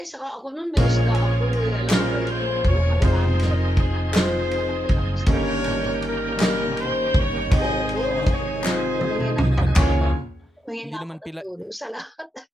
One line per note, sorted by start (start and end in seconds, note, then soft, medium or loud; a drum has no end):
0.76 2.60 A#1 loud
0.76 1.86 A#2 medium
0.76 5.24 F3 medium
0.76 1.47 G#3 medium
0.76 1.47 A#3 medium
0.76 3.00 A#3 medium
0.76 1.48 C#4 medium
0.76 3.01 C#4 medium
0.76 1.85 F4 medium
0.76 1.48 F4 medium
0.76 1.86 G#4 medium
0.76 5.24 G#4 medium
0.76 1.49 A#4 medium
0.76 1.48 C#5 loud
0.76 kick loud
0.76 ride medium
1.15 ride soft
1.53 1.90 A#4 medium
1.53 ride soft
1.88 2.60 G#3 medium
1.88 2.60 A#3 medium
1.88 2.60 C#4 medium
1.88 2.61 F4 medium
1.88 2.25 A#4 medium
1.88 1.97 B4 medium
1.88 snare loud
1.88 clap medium
1.88 ride medium
1.99 2.64 C5 medium
2.27 2.65 C5 medium
2.27 ride soft
2.64 2.99 E1 medium
2.64 3.01 C#5 medium
2.64 kick medium
2.64 ride soft
3.01 4.85 F1 loud
3.01 3.72 G#3 medium
3.01 3.72 C4 medium
3.01 5.25 C4 medium
3.01 3.72 D#4 medium
3.01 5.25 D#4 medium
3.01 4.12 D#4 medium
3.01 3.73 F4 medium
3.01 3.78 G#4 medium
3.01 3.74 C5 medium
3.01 kick loud
3.01 ride medium
3.06 3.41 C5 loud
3.39 3.78 A#4 medium
3.39 snare soft
3.39 ride soft
3.77 4.14 G#4 medium
3.77 kick medium
3.77 ride soft
4.13 4.84 G#3 medium
4.13 4.84 C4 medium
4.13 4.85 D#4 medium
4.13 5.23 D#4 medium
4.13 4.85 F4 medium
4.13 5.23 G#4 medium
4.13 4.86 C5 medium
4.13 snare loud
4.13 clap medium
4.13 ride medium
4.17 5.00 C5 loud
4.51 ride soft
4.89 5.24 F#1 medium
4.89 kick medium
4.89 ride soft
5.26 7.10 G1 loud
5.26 6.36 G2 medium
5.26 9.74 D#3 medium
5.26 5.97 G3 medium
5.26 5.97 A#3 medium
5.26 7.51 A#3 medium
5.26 5.98 C#4 medium
5.26 7.51 C#4 medium
5.26 5.98 D#4 medium
5.26 7.51 G4 medium
5.26 5.35 A4 medium
5.26 6.05 A#4 medium
5.26 kick loud
5.26 ride medium
5.32 6.02 A#4 medium
5.32 6.01 C#5 loud
5.64 ride soft
6.02 ride soft
6.07 6.42 A#4 loud
6.37 7.09 G3 medium
6.37 7.09 A#3 medium
6.37 7.10 C#4 medium
6.37 7.10 D#4 medium
6.37 7.11 D#5 medium
6.37 clap medium
6.37 ride medium
6.41 6.77 A#4 loud
6.41 snare loud
6.77 7.16 C5 loud
6.77 ride soft
7.14 7.49 G1 medium
7.14 7.54 C#5 loud
7.14 kick loud
7.14 ride soft
7.51 9.35 G#1 loud
7.51 8.61 G#2 medium
7.51 9.75 C3 medium
7.51 9.74 G#3 medium
7.51 8.22 C4 medium
7.51 8.22 D#4 medium
7.51 7.59 G4 medium
7.51 9.75 G#4 medium
7.51 kick loud
7.51 ride medium
7.55 8.62 G#4 medium
7.55 7.92 C5 medium
7.55 7.92 D#5 loud
7.60 8.26 G#4 medium
7.89 ride soft
7.93 8.26 C5 loud
8.26 kick medium
8.26 ride soft
8.31 8.67 C#5 loud
8.62 9.34 C4 medium
8.62 9.34 D#4 medium
8.62 9.35 F4 medium
8.62 snare medium
8.62 clap medium
8.66 9.61 D#4 medium
8.66 9.61 G#4 medium
8.66 9.51 C5 loud
9.01 high tom medium
9.20 mid tom medium
9.38 9.74 C2 medium
9.38 mid tom loud
9.58 floor tom loud
9.76 10.12 C#2 loud
9.76 10.12 C#2 medium
9.76 10.12 F3 medium
9.76 10.12 A#3 medium
9.76 10.11 C#4 medium
9.76 10.12 C#4 medium
9.76 10.12 F4 medium
9.76 10.12 G#4 medium
9.76 10.12 C#5 medium
9.76 10.13 C#5 medium
9.76 kick loud
9.76 clap medium
9.76 floor tom loud
9.76 ride bell medium